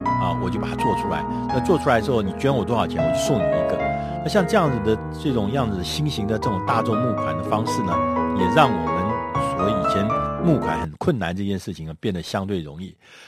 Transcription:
X:1
M:6/8
L:1/16
Q:3/8=79
K:G#m
V:1 name="Grand piano"
b6 a6 | g6 z6 | e3 d c2 ^e4 A2 | B6 z6 |
[Bb]2 [cc']2 [dd']2 [cc']4 [Bb]2 | [cc']2 [Bb]2 [Aa]2 [Gg]2 [cc']2 [Bb]2 | [cc']2 [dd']2 [ee']2 [=d=d']4 [Aa]2 |]
V:2 name="Grand piano" clef=bass
B,,,2 B,2 G,2 A,2 G,2 B,,2 | E,,2 B,2 G,2 A,2 G,2 B,,2 | C,,2 G,2 [A,E]2 =D,,2 ^E,2 [A,G]2 | D,,2 D,2 [B,G]2 D,,2 D,2 [A,=G]2 |
G,,2 [D,B,G]6 [D,B,G]4 | E,,2 [E,B,G]6 [E,B,G]4 | C,,2 [E,=A,E]4 =D,,2 [_A,B,=F]4 |]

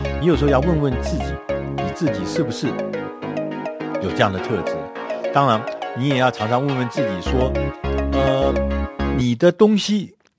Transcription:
X:1
M:4/4
L:1/16
Q:1/4=104
K:C#mix
V:1 name="Synth pluck"
c z2 d c z2 d e2 c z e z c z | B z2 c B z2 d z d z c2 z3 | c z2 d c z2 d f2 c z4 z | c z2 d c z2 d z d z c2 z3 |]
V:2 name="Analog polysynth"
[DEGc] z [DEGc] z [DEGd] z [DEGc] z [DEGc] z [DEGc] z [DEGc] z [B,DGA]2- | [B,DGA]2 [B,DGc] z [B,DGA] z [B,DGA] z [B,DGA] z [B,DGA] z [B,DGA] z [A,CFA]2- | [A,CFA]2 [A,CFA] z [A,CFc] z [A,CFA] z [A,CFc] z [A,CFA] z [A,CFA] z [A,CFA] z | [CDEGc] z [CDEGd] z [CDEGc] z [CDEGc] z [CDEGc] z [CDEGc] z [CDEGc] z [CDEGc] z |]
V:3 name="Analog synth bass" clef=bass
C,,2 C,,4 C,,4 C,,4 G,,,2- | G,,,2 G,,,4 G,,,4 G,,,4 A,,,2- | A,,,2 A,,,4 A,,,4 A,,,4 A,,,2 | z2 C,,4 C,,4 C,,4 C,,2 |]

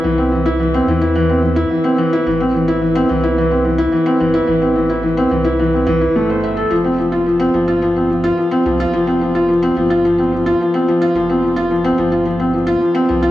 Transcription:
X:1
M:4/4
L:1/16
Q:1/4=108
K:F
V:1 name="Felt piano"
E, C E, E E, C E, E E, C E, E E, C E, E | E, C E, E E, C E, E E, C E, E E, C E, E | E, C E, E E, C E, E E, C E, E A, c e A | F, C F, F F, C F, F F, C F, F F, C F, F |
F, C F, F F, C F, F F, C F, F F, C F, F | F, C F, F F, C F, F F, C F, F F, C F, F |]
V:2 name="Sub bass" clef=bass
C,,6 E,,6 z4 | A,,,6 C,,6 z2 G,,,2 | A,,,6 C,,4 C,,2 G,,,4 | F,,,6 G,,,6 z2 C,,2 |
F,,,6 G,,,6 z4 | F,,,6 G,,,6 z2 C,,2 |]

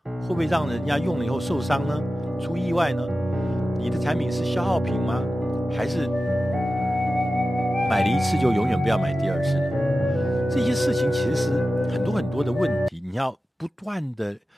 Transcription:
X:1
M:4/4
L:1/8
Q:1/4=75
K:Bm
V:1 name="Flute"
z8 | z6 z d | f3 g f2 e d | c B4- B z d |]
V:2 name="Harp"
(3B,,, F,, D (3B, D F,, (3B,,, B, D (3B, D F,, | (3B,,, B, D (3B, D F,, (3B,,, B, D (3B, D F,, | (3B,,, F,, D (3B, D F,, (3F,, C, E (3C E C, | (3B,,, F,, F (3D F F,, (3B,,, D F (3D F F,, |]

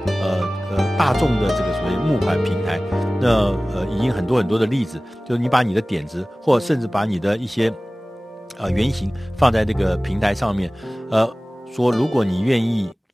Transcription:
X:1
M:6/8
L:1/8
Q:3/8=56
K:Bb
V:1 name="Felt piano"
z d'4- d' | z6 | z6 | z6 |
z6 | z6 |]
V:2 name="Steel-string acoustic guitar"
d2 g f e2 | B4 z2 | z6 | z6 |
z6 | z3 d3 |]
V:3 name="Upright piano"
G,2 [DEFGA] [B,EFGA]2 [B,EFGB] | G,2 [DEFGB] [DEFG]2 [DEFGA] | B,3 [Bcd]3 | F,3 [Bcd]3 |
F,3 [FGA]3 | C,3 [FGA]3 |]
V:4 name="Fingered electric bass" clef=bass
G,,2 G,, B,,,3 | G,,2 G,, B,,,3 | z6 | z6 |
F,,,2 F,,, C,,3 | z6 |]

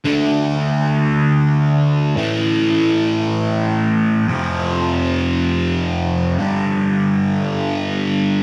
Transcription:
X:1
M:6/8
L:1/8
Q:3/8=57
K:Dm
V:1 name="Distorted electric guitar" clef=bass
[D,A,D]6 | [A,,E,A,]6 | [F,,C,F,]6 | [G,,D,G,]6 |]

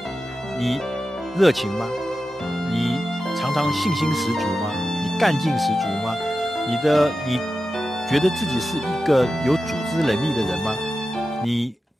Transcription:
X:1
M:6/8
L:1/8
Q:3/8=53
K:C
V:1 name="Violin"
e2 d c3 | f2 c'3 _b | a2 g f3 | ^d2 a3 g |
e2 a3 g |]
V:2 name="Grand piano"
C,, G, c E G E | F,, A, [Ec] G,, _B, [Ec] | F,, A, c e A E | ^F,, A, [^FB] E,, G, [GB] |
E,, A, [G^c] D,, A, [Fd] |]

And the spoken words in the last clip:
你热情吗？你常常信心十足吗？你干劲十足吗？你的你觉得自己是一个有组织能力的人吗？你